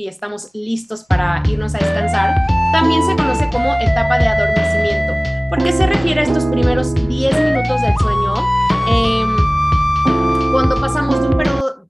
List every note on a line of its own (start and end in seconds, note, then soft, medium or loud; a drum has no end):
1.11 1.76 D2 medium
1.11 kick loud
1.11 closed hi-hat medium
1.45 kick medium
1.45 closed hi-hat medium
1.80 2.46 E2 medium
1.80 2.02 D5 medium
1.80 snare loud
1.80 closed hi-hat medium
2.01 2.15 F5 medium
2.13 2.49 G5 medium
2.13 closed hi-hat medium
2.37 kick medium
2.48 3.14 F2 medium
2.48 2.83 A5 medium
2.48 kick medium
2.48 closed hi-hat medium
2.81 3.34 C4 medium
2.81 3.35 E4 medium
2.81 3.35 F4 medium
2.81 3.36 A4 medium
2.81 3.17 B5 medium
2.81 closed hi-hat medium
3.18 3.83 C2 medium
3.18 3.50 A5 medium
3.18 snare loud
3.18 closed hi-hat medium
3.40 kick medium
3.52 3.89 F5 medium
3.52 snare soft
3.52 closed hi-hat medium
3.86 4.52 D2 medium
3.86 5.94 E5 medium
3.86 kick medium
3.86 closed hi-hat medium
4.20 kick medium
4.20 closed hi-hat medium
4.56 4.88 E2 medium
4.56 snare medium
4.56 closed hi-hat medium
4.79 snare soft
4.90 5.23 D2 medium
4.90 closed hi-hat medium
5.25 5.90 C2 medium
5.25 closed hi-hat medium
5.57 6.27 C4 medium
5.57 6.27 E4 medium
5.57 6.28 F4 medium
5.57 6.29 C5 medium
5.57 closed hi-hat medium
5.81 kick medium
5.93 6.26 B1 medium
5.93 snare loud
5.93 closed hi-hat loud
6.26 7.27 C#2 medium
6.26 7.55 B3 medium
6.26 7.56 D#4 medium
6.26 7.56 E4 medium
6.26 7.57 G#4 medium
6.26 closed hi-hat medium
6.63 kick loud
6.63 closed hi-hat medium
6.96 kick medium
6.96 closed hi-hat medium
7.31 7.97 A#1 loud
7.31 7.57 D#5 medium
7.31 snare medium
7.31 closed hi-hat medium
7.55 7.70 F#5 medium
7.65 7.98 G#5 medium
7.65 closed hi-hat medium
7.88 kick medium
7.97 8.66 B1 medium
7.97 8.04 D#6 medium
7.97 kick medium
7.97 closed hi-hat medium
8.03 8.32 C#6 medium
8.32 8.38 C#6 medium
8.32 closed hi-hat medium
8.36 8.73 B5 medium
8.69 9.35 B1 medium
8.69 9.06 C#6 loud
8.69 snare loud
8.69 closed hi-hat medium
8.91 kick medium
9.04 11.46 D6 loud
9.04 snare soft
9.04 closed hi-hat medium
9.38 10.04 D2 medium
9.38 kick medium
9.38 closed hi-hat medium
9.72 kick medium
9.72 closed hi-hat medium
9.96 closed hi-hat soft
10.05 10.73 C2 medium
10.05 11.05 C4 medium
10.05 11.05 E4 medium
10.05 11.06 F4 medium
10.05 11.07 A4 medium
10.05 snare medium
10.05 closed hi-hat medium
10.29 snare soft
10.41 closed hi-hat medium
10.64 kick medium
10.76 11.42 B1 medium
10.76 closed hi-hat medium
11.08 11.61 C4 medium
11.08 11.61 E4 medium
11.08 11.61 F4 medium
11.08 closed hi-hat medium
11.12 11.61 C5 medium
11.32 kick medium
11.45 11.61 C2 medium
11.45 snare loud
11.45 closed hi-hat loud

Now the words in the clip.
y estamos listos para irnos a descansar, también se conoce como etapa de adormecimiento, porque se refiere a estos primeros 10 minutos del sueño. Em, cuando pasamos de un, periodo,